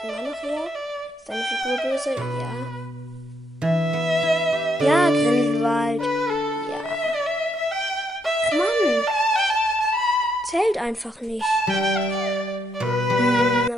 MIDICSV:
0, 0, Header, 1, 4, 480
1, 0, Start_track
1, 0, Tempo, 597610
1, 85, Time_signature, 2, 2, 24, 8
1, 1525, Tempo, 583658
1, 4885, Tempo, 569260
1, 11373, End_track
2, 0, Start_track
2, 0, Title_t, "Dizi"
2, 0, Program_c, 0, 73
2, 4891, Note_on_c, 0, 74, 62
2, 4924, Note_on_c, 0, 71, 67
2, 4933, Note_off_c, 0, 74, 0
2, 5123, Note_on_c, 0, 69, 69
2, 5135, Note_off_c, 0, 71, 0
2, 5475, Note_off_c, 0, 69, 0
2, 5480, Note_on_c, 0, 74, 65
2, 5605, Note_on_c, 0, 76, 67
2, 5617, Note_off_c, 0, 74, 0
2, 5854, Note_on_c, 0, 74, 71
2, 5866, Note_off_c, 0, 76, 0
2, 5968, Note_off_c, 0, 74, 0
2, 5976, Note_on_c, 0, 76, 67
2, 6192, Note_off_c, 0, 76, 0
2, 6217, Note_on_c, 0, 76, 73
2, 6322, Note_off_c, 0, 76, 0
2, 6335, Note_on_c, 0, 79, 70
2, 6660, Note_off_c, 0, 79, 0
2, 6805, Note_on_c, 0, 76, 82
2, 7056, Note_on_c, 0, 74, 85
2, 7069, Note_off_c, 0, 76, 0
2, 7515, Note_on_c, 0, 81, 87
2, 7528, Note_off_c, 0, 74, 0
2, 7759, Note_on_c, 0, 79, 92
2, 7771, Note_off_c, 0, 81, 0
2, 7874, Note_off_c, 0, 79, 0
2, 7879, Note_on_c, 0, 81, 89
2, 8100, Note_off_c, 0, 81, 0
2, 8132, Note_on_c, 0, 81, 85
2, 8246, Note_on_c, 0, 83, 77
2, 8259, Note_off_c, 0, 81, 0
2, 8608, Note_off_c, 0, 83, 0
2, 9469, Note_on_c, 0, 83, 75
2, 9499, Note_on_c, 0, 81, 82
2, 9507, Note_off_c, 0, 83, 0
2, 9715, Note_on_c, 0, 79, 83
2, 9728, Note_off_c, 0, 81, 0
2, 9829, Note_off_c, 0, 79, 0
2, 9839, Note_on_c, 0, 79, 74
2, 10085, Note_on_c, 0, 74, 69
2, 10098, Note_off_c, 0, 79, 0
2, 10428, Note_off_c, 0, 74, 0
2, 10663, Note_on_c, 0, 70, 83
2, 10756, Note_off_c, 0, 70, 0
2, 10756, Note_on_c, 0, 71, 83
2, 11373, Note_off_c, 0, 71, 0
2, 11373, End_track
3, 0, Start_track
3, 0, Title_t, "Erhu"
3, 0, Program_c, 1, 110
3, 0, Note_on_c, 1, 76, 72
3, 72, Note_on_c, 1, 74, 65
3, 84, Note_off_c, 1, 76, 0
3, 142, Note_on_c, 1, 76, 63
3, 154, Note_off_c, 1, 74, 0
3, 200, Note_on_c, 1, 74, 60
3, 212, Note_off_c, 1, 76, 0
3, 263, Note_on_c, 1, 76, 60
3, 275, Note_off_c, 1, 74, 0
3, 346, Note_on_c, 1, 74, 58
3, 358, Note_off_c, 1, 76, 0
3, 394, Note_on_c, 1, 76, 56
3, 406, Note_off_c, 1, 74, 0
3, 455, Note_on_c, 1, 74, 55
3, 467, Note_off_c, 1, 76, 0
3, 529, Note_on_c, 1, 76, 57
3, 541, Note_off_c, 1, 74, 0
3, 601, Note_on_c, 1, 74, 64
3, 613, Note_off_c, 1, 76, 0
3, 800, Note_off_c, 1, 74, 0
3, 1057, Note_on_c, 1, 79, 86
3, 1428, Note_on_c, 1, 76, 71
3, 1440, Note_off_c, 1, 79, 0
3, 1542, Note_on_c, 1, 74, 64
3, 1555, Note_off_c, 1, 76, 0
3, 1784, Note_on_c, 1, 71, 61
3, 1796, Note_off_c, 1, 74, 0
3, 2252, Note_off_c, 1, 71, 0
3, 2948, Note_on_c, 1, 76, 104
3, 3917, Note_on_c, 1, 74, 85
3, 3929, Note_off_c, 1, 76, 0
3, 4646, Note_off_c, 1, 74, 0
3, 4901, Note_on_c, 1, 71, 89
3, 5145, Note_on_c, 1, 69, 78
3, 5157, Note_off_c, 1, 71, 0
3, 5613, Note_off_c, 1, 69, 0
3, 5618, Note_on_c, 1, 76, 81
3, 5865, Note_on_c, 1, 74, 92
3, 5877, Note_off_c, 1, 76, 0
3, 5964, Note_on_c, 1, 76, 75
3, 5977, Note_off_c, 1, 74, 0
3, 6203, Note_off_c, 1, 76, 0
3, 6211, Note_on_c, 1, 76, 78
3, 6344, Note_on_c, 1, 79, 86
3, 6356, Note_off_c, 1, 76, 0
3, 6689, Note_off_c, 1, 79, 0
3, 6792, Note_on_c, 1, 76, 108
3, 7020, Note_on_c, 1, 74, 97
3, 7033, Note_off_c, 1, 76, 0
3, 7488, Note_on_c, 1, 81, 102
3, 7501, Note_off_c, 1, 74, 0
3, 7731, Note_on_c, 1, 79, 108
3, 7743, Note_off_c, 1, 81, 0
3, 7850, Note_on_c, 1, 81, 93
3, 7863, Note_off_c, 1, 79, 0
3, 8100, Note_off_c, 1, 81, 0
3, 8105, Note_on_c, 1, 81, 88
3, 8219, Note_off_c, 1, 81, 0
3, 8224, Note_on_c, 1, 83, 89
3, 8571, Note_off_c, 1, 83, 0
3, 9459, Note_on_c, 1, 81, 96
3, 9700, Note_on_c, 1, 79, 105
3, 9713, Note_off_c, 1, 81, 0
3, 9807, Note_off_c, 1, 79, 0
3, 9812, Note_on_c, 1, 79, 79
3, 9933, Note_on_c, 1, 76, 81
3, 9946, Note_off_c, 1, 79, 0
3, 10045, Note_off_c, 1, 76, 0
3, 10050, Note_on_c, 1, 74, 75
3, 10385, Note_off_c, 1, 74, 0
3, 10585, Note_on_c, 1, 74, 64
3, 10651, Note_on_c, 1, 71, 102
3, 10664, Note_off_c, 1, 74, 0
3, 11373, Note_off_c, 1, 71, 0
3, 11373, End_track
4, 0, Start_track
4, 0, Title_t, "Guzheng"
4, 0, Program_c, 2, 107
4, 1748, Note_on_c, 2, 47, 46
4, 2937, Note_on_c, 2, 52, 51
4, 2948, Note_off_c, 2, 47, 0
4, 3198, Note_on_c, 2, 59, 42
4, 3437, Note_on_c, 2, 64, 38
4, 3683, Note_on_c, 2, 67, 35
4, 3908, Note_on_c, 2, 50, 46
4, 4161, Note_off_c, 2, 59, 0
4, 4393, Note_off_c, 2, 52, 0
4, 4404, Note_off_c, 2, 64, 0
4, 4649, Note_off_c, 2, 67, 0
4, 5364, Note_off_c, 2, 50, 0
4, 9681, Note_on_c, 2, 55, 55
4, 10634, Note_on_c, 2, 47, 59
4, 10873, Note_off_c, 2, 55, 0
4, 10883, Note_on_c, 2, 55, 53
4, 11125, Note_on_c, 2, 59, 50
4, 11373, Note_off_c, 2, 47, 0
4, 11373, Note_off_c, 2, 55, 0
4, 11373, Note_off_c, 2, 59, 0
4, 11373, End_track
0, 0, End_of_file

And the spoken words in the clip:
Immer noch ja. Ist deine Figur böse? Ja. Ja, Grindelwald. Ja. Och Mann. Zählt einfach nicht. Hm,